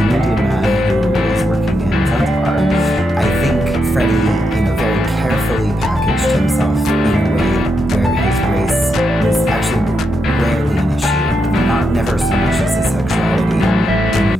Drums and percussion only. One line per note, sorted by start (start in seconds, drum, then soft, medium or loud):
0.10 cajon bass medium
0.10 cajon bass loud
0.24 cajon bass medium
0.37 cajon slap medium
0.50 cajon bass medium
0.63 cajon slap medium
0.90 cajon bass medium
0.90 cajon slap medium
1.03 cajon slap medium
1.15 cajon bass loud
1.41 cajon bass medium
1.54 cajon bass medium
1.67 cajon slap medium
1.79 cajon bass medium
2.06 cajon bass medium
2.19 cajon bass loud
2.32 cajon bass medium
2.45 cajon bass medium
2.45 cajon slap medium
2.58 cajon bass medium
2.70 cajon slap medium
2.96 cajon bass medium
3.09 cajon slap medium
3.22 cajon bass medium
3.22 cajon bass loud
3.48 cajon bass medium
3.61 cajon bass medium
3.75 cajon slap medium
3.87 cajon bass medium
4.14 cajon bass medium
4.26 cajon bass medium
4.26 cajon bass loud
4.39 cajon bass medium
4.52 cajon slap medium
4.66 cajon bass medium
4.79 cajon slap medium
5.04 cajon bass medium
5.04 cajon slap medium
5.17 cajon slap medium
5.30 cajon bass medium
5.30 cajon bass loud
5.56 cajon bass medium
5.70 cajon bass medium
5.82 cajon slap medium
5.82 clap loud
5.95 cajon bass medium
6.21 cajon bass medium
6.34 cajon bass medium
6.34 cajon bass loud
6.48 cajon bass medium
6.61 cajon bass medium
6.61 cajon slap medium
6.74 cajon bass medium
6.86 cajon slap medium
6.86 clap medium
7.13 cajon bass medium
7.25 cajon slap medium
7.39 cajon bass loud
7.65 cajon bass medium
7.78 cajon bass medium
7.91 cajon slap medium
7.91 clap medium
8.04 cajon bass medium
8.31 cajon bass medium
8.43 cajon bass loud
8.56 cajon bass medium
8.68 cajon slap medium
8.82 cajon bass medium
8.95 cajon slap medium
8.95 clap medium
9.21 cajon bass medium
9.21 cajon slap medium
9.35 cajon slap medium
9.47 cajon bass loud
9.74 cajon bass medium
9.87 cajon bass medium
10.00 cajon slap medium
10.00 clap medium
10.13 cajon bass medium
10.40 cajon bass loud
10.52 cajon bass loud
10.52 cajon bass medium
10.66 cajon bass medium
10.78 cajon bass medium
10.78 cajon slap medium
10.91 cajon bass medium
11.03 cajon slap medium
11.03 clap medium
11.30 cajon bass medium
11.44 cajon slap medium
11.56 cajon bass loud
11.81 cajon bass medium
11.95 cajon bass medium
12.08 cajon slap medium
12.08 clap loud
12.21 cajon bass medium
12.46 cajon bass medium
12.59 cajon bass loud
12.59 cajon slap medium
12.87 cajon slap medium
12.99 cajon slap medium
13.11 cajon slap loud
13.11 clap medium
13.38 cajon slap medium
13.51 cajon slap medium
13.63 cajon bass loud
14.03 cajon slap soft
14.14 cajon slap loud
14.14 clap loud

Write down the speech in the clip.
an Indian man who was working in Zanzibar. I think Freddie, you know, very carefully packaged himself in a way where his race was actually rarely an issue, Yeah. not never so much as his sexuality in the